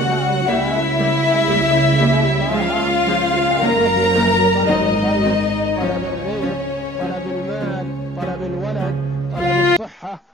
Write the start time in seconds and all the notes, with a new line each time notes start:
Already playing: C#2 C#3 F#4 F#5
0.48 C#2 C#3 G3 A#3 E4 E5
0.99 G3 A#3
1.47 C#2 C#3 G3 A#3
2.00 G3 A#3
2.50 C#2 C#3 F3 G#3 F4 F5
3.07 F3 G#3
3.60 F#1 F#2 D#3 A#3 A#4 A#5
4.14 D#3 A#3
4.66 G#1 G#2 D#3 C4 D#4 D#5
5.24 D#3 C4
5.81 C#2 C#3 F3 C#4 C#5
6.42 F3 C#4
7.02 C#2 C#3 F3 C#4
7.62 F3 C#4
8.20 C#2 C#3 F3 C#4
8.80 F3 C#4
9.36 C#2 F3 F4 F5